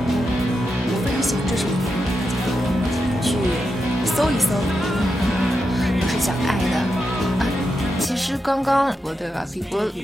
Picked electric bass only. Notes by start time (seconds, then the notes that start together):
0.06 E1
0.28 B1
0.47 G#1
0.67 B1
0.86 A1
1.07 A#1
1.26 A#1
1.47 D#2
1.65 A#1
1.86 A#1
2.06 B1
2.25 B1
2.45 B1
2.65 D#2
2.85 E1
3.05 G#1
3.24 E1
3.44 B1
3.63 G#1
3.83 B1
4.02 A1
4.23 A#1
4.42 A#1
4.62 D#2
4.81 A#1
5.02 C#2
5.22 B1
5.41 B1
5.61 B1
5.80 B1
6.01 E1
6.21 G#1
6.40 E1
6.61 B1
6.79 G#1
7.00 B1
7.19 B1
7.40 A#1
7.59 A#1
7.80 D#2
8.00 A#1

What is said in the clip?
嗯我非常喜欢这首歌呢，大家也可以去搜一搜。嗯嗯嗯，都是讲爱的啊。其实刚刚我对吧，比伯